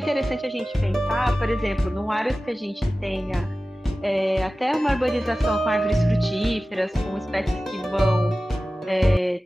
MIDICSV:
0, 0, Header, 1, 4, 480
1, 0, Start_track
1, 0, Tempo, 517241
1, 695, Time_signature, 4, 2, 24, 8
1, 8511, End_track
2, 0, Start_track
2, 0, Title_t, "Steel-string acoustic guitar"
2, 0, Program_c, 0, 25
2, 0, Note_on_c, 0, 48, 68
2, 0, Note_on_c, 0, 67, 46
2, 23, Note_on_c, 0, 75, 49
2, 166, Note_off_c, 0, 48, 0
2, 190, Note_on_c, 0, 48, 72
2, 549, Note_on_c, 0, 72, 101
2, 646, Note_off_c, 0, 48, 0
2, 668, Note_off_c, 0, 75, 0
2, 689, Note_on_c, 0, 43, 78
2, 862, Note_off_c, 0, 72, 0
2, 874, Note_on_c, 0, 74, 92
2, 985, Note_on_c, 0, 62, 49
2, 1016, Note_off_c, 0, 74, 0
2, 1027, Note_on_c, 0, 74, 91
2, 1135, Note_off_c, 0, 43, 0
2, 1168, Note_on_c, 0, 43, 75
2, 1181, Note_off_c, 0, 74, 0
2, 1194, Note_on_c, 0, 74, 93
2, 1469, Note_off_c, 0, 62, 0
2, 1473, Note_on_c, 0, 62, 43
2, 1614, Note_off_c, 0, 43, 0
2, 1658, Note_on_c, 0, 43, 66
2, 1964, Note_off_c, 0, 62, 0
2, 1968, Note_on_c, 0, 62, 46
2, 2099, Note_off_c, 0, 43, 0
2, 2130, Note_on_c, 0, 43, 74
2, 2323, Note_off_c, 0, 67, 0
2, 2575, Note_off_c, 0, 43, 0
2, 2615, Note_on_c, 0, 43, 73
2, 2623, Note_off_c, 0, 74, 0
2, 2922, Note_off_c, 0, 62, 0
2, 2925, Note_on_c, 0, 62, 49
2, 3058, Note_off_c, 0, 43, 0
2, 3095, Note_on_c, 0, 43, 73
2, 3109, Note_on_c, 0, 67, 46
2, 3538, Note_off_c, 0, 43, 0
2, 3565, Note_on_c, 0, 43, 65
2, 3864, Note_off_c, 0, 67, 0
2, 3875, Note_on_c, 0, 67, 46
2, 4013, Note_off_c, 0, 43, 0
2, 4039, Note_on_c, 0, 43, 75
2, 4376, Note_off_c, 0, 67, 0
2, 4394, Note_on_c, 0, 72, 105
2, 4490, Note_off_c, 0, 43, 0
2, 4523, Note_on_c, 0, 51, 74
2, 4704, Note_off_c, 0, 72, 0
2, 4712, Note_on_c, 0, 74, 106
2, 4835, Note_on_c, 0, 63, 47
2, 4863, Note_off_c, 0, 74, 0
2, 4878, Note_on_c, 0, 74, 91
2, 4972, Note_off_c, 0, 51, 0
2, 5004, Note_on_c, 0, 51, 66
2, 5026, Note_off_c, 0, 74, 0
2, 5047, Note_on_c, 0, 75, 106
2, 5315, Note_off_c, 0, 62, 0
2, 5319, Note_on_c, 0, 67, 49
2, 5453, Note_off_c, 0, 51, 0
2, 5474, Note_on_c, 0, 51, 74
2, 5769, Note_off_c, 0, 67, 0
2, 5780, Note_on_c, 0, 67, 48
2, 5928, Note_off_c, 0, 51, 0
2, 5950, Note_on_c, 0, 51, 77
2, 6246, Note_off_c, 0, 67, 0
2, 6258, Note_on_c, 0, 67, 51
2, 6406, Note_off_c, 0, 51, 0
2, 6426, Note_off_c, 0, 67, 0
2, 6435, Note_off_c, 0, 63, 0
2, 6437, Note_on_c, 0, 50, 78
2, 6442, Note_on_c, 0, 57, 52
2, 6450, Note_on_c, 0, 62, 51
2, 6457, Note_on_c, 0, 66, 50
2, 6461, Note_off_c, 0, 75, 0
2, 6464, Note_on_c, 0, 72, 53
2, 6748, Note_off_c, 0, 62, 0
2, 6752, Note_on_c, 0, 62, 48
2, 6890, Note_off_c, 0, 50, 0
2, 6922, Note_on_c, 0, 50, 71
2, 6929, Note_off_c, 0, 66, 0
2, 6940, Note_on_c, 0, 66, 94
2, 7098, Note_off_c, 0, 66, 0
2, 7100, Note_off_c, 0, 72, 0
2, 7110, Note_on_c, 0, 72, 104
2, 7223, Note_on_c, 0, 66, 46
2, 7263, Note_off_c, 0, 72, 0
2, 7272, Note_on_c, 0, 74, 94
2, 7373, Note_off_c, 0, 50, 0
2, 7401, Note_on_c, 0, 50, 73
2, 7402, Note_off_c, 0, 74, 0
2, 7413, Note_on_c, 0, 74, 97
2, 7700, Note_off_c, 0, 66, 0
2, 7711, Note_on_c, 0, 66, 51
2, 7852, Note_off_c, 0, 50, 0
2, 7885, Note_on_c, 0, 51, 67
2, 8181, Note_off_c, 0, 57, 0
2, 8185, Note_on_c, 0, 54, 71
2, 8188, Note_off_c, 0, 51, 0
2, 8353, Note_off_c, 0, 66, 0
2, 8367, Note_off_c, 0, 54, 0
2, 8369, Note_on_c, 0, 43, 82
2, 8371, Note_off_c, 0, 62, 0
2, 8371, Note_on_c, 0, 62, 54
2, 8375, Note_off_c, 0, 74, 0
2, 8377, Note_on_c, 0, 67, 53
2, 8386, Note_on_c, 0, 70, 53
2, 8392, Note_on_c, 0, 74, 51
2, 8511, Note_off_c, 0, 43, 0
2, 8511, Note_off_c, 0, 62, 0
2, 8511, Note_off_c, 0, 67, 0
2, 8511, Note_off_c, 0, 70, 0
2, 8511, Note_off_c, 0, 74, 0
2, 8511, End_track
3, 0, Start_track
3, 0, Title_t, "Upright bass"
3, 0, Program_c, 1, 32
3, 695, Note_on_c, 1, 31, 98
3, 1120, Note_off_c, 1, 31, 0
3, 1174, Note_on_c, 1, 31, 79
3, 1599, Note_off_c, 1, 31, 0
3, 1651, Note_on_c, 1, 38, 89
3, 1916, Note_off_c, 1, 38, 0
3, 2616, Note_on_c, 1, 31, 101
3, 3040, Note_off_c, 1, 31, 0
3, 3092, Note_on_c, 1, 31, 84
3, 3518, Note_off_c, 1, 31, 0
3, 3578, Note_on_c, 1, 38, 94
3, 3840, Note_off_c, 1, 38, 0
3, 4538, Note_on_c, 1, 39, 97
3, 4961, Note_off_c, 1, 39, 0
3, 5015, Note_on_c, 1, 39, 75
3, 5440, Note_off_c, 1, 39, 0
3, 5495, Note_on_c, 1, 34, 99
3, 5758, Note_off_c, 1, 34, 0
3, 6451, Note_on_c, 1, 38, 104
3, 6878, Note_off_c, 1, 38, 0
3, 6935, Note_on_c, 1, 38, 78
3, 7361, Note_off_c, 1, 38, 0
3, 7411, Note_on_c, 1, 33, 95
3, 7677, Note_off_c, 1, 33, 0
3, 8374, Note_on_c, 1, 31, 114
3, 8511, Note_off_c, 1, 31, 0
3, 8511, End_track
4, 0, Start_track
4, 0, Title_t, "Drums"
4, 215, Note_on_c, 9, 36, 58
4, 308, Note_off_c, 9, 36, 0
4, 694, Note_on_c, 9, 36, 61
4, 787, Note_off_c, 9, 36, 0
4, 1175, Note_on_c, 9, 36, 64
4, 1267, Note_off_c, 9, 36, 0
4, 1655, Note_on_c, 9, 36, 65
4, 1748, Note_off_c, 9, 36, 0
4, 2136, Note_on_c, 9, 36, 61
4, 2228, Note_off_c, 9, 36, 0
4, 2616, Note_on_c, 9, 36, 68
4, 2709, Note_off_c, 9, 36, 0
4, 3097, Note_on_c, 9, 36, 68
4, 3189, Note_off_c, 9, 36, 0
4, 3578, Note_on_c, 9, 36, 63
4, 3671, Note_off_c, 9, 36, 0
4, 4057, Note_on_c, 9, 36, 61
4, 4150, Note_off_c, 9, 36, 0
4, 4537, Note_on_c, 9, 36, 63
4, 4630, Note_off_c, 9, 36, 0
4, 5017, Note_on_c, 9, 36, 68
4, 5109, Note_off_c, 9, 36, 0
4, 5496, Note_on_c, 9, 36, 70
4, 5589, Note_off_c, 9, 36, 0
4, 5976, Note_on_c, 9, 36, 67
4, 6069, Note_off_c, 9, 36, 0
4, 6455, Note_on_c, 9, 36, 64
4, 6548, Note_off_c, 9, 36, 0
4, 6934, Note_on_c, 9, 36, 72
4, 7027, Note_off_c, 9, 36, 0
4, 7413, Note_on_c, 9, 36, 68
4, 7506, Note_off_c, 9, 36, 0
4, 7892, Note_on_c, 9, 36, 67
4, 7985, Note_off_c, 9, 36, 0
4, 8375, Note_on_c, 9, 36, 64
4, 8467, Note_off_c, 9, 36, 0
4, 8511, End_track
0, 0, End_of_file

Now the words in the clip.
interessante a gente pensar, por exemplo, num áreas que a gente tenha é, até uma arborização com árvores frutíferas, com espécies que vão é,